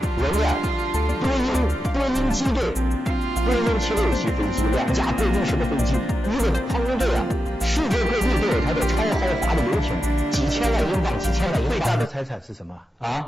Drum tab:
SH |xxxxxxxxxxxxxxxx|xxxxxxxxxxxxxxxx|xxxxxxxxxxxxxxxx|xxxxxxxxxxxxxxxx|
T2 |-------o-------o|-------o---o----|-------o-------o|-------o---o----|
BD |o---o---o---o---|o---o---o---o---|o---o---o---o---|o---o---o---o---|

SH |xxxxxxxxxxxxxxxx|
T2 |-------o-------o|
BD |o---o---o---o---|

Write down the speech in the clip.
人家波音波音机队。波音七六七飞机，两架波音什么飞机？一个航空队啊，世界各地都有它的超豪华的游艇，几千万英镑，几千万英镑。最大的财产是什么啊？